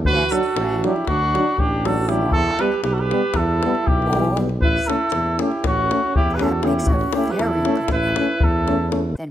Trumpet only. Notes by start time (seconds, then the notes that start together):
0.07 B4
0.32 A4
0.85 G4
1.07 F#4
1.60 G4
1.86 A4
2.09 G4
2.33 A4
2.61 B4
2.84 B4
2.93 A4
3.00 B4
3.36 A4
3.87 G4
4.62 B4
4.87 A4
5.41 G4
5.66 F#4
6.15 G4
6.34 B4
6.42 A4
6.65 G4
6.88 F#4
7.14 G4
7.30 B4
7.41 A4
7.92 B4
8.44 A4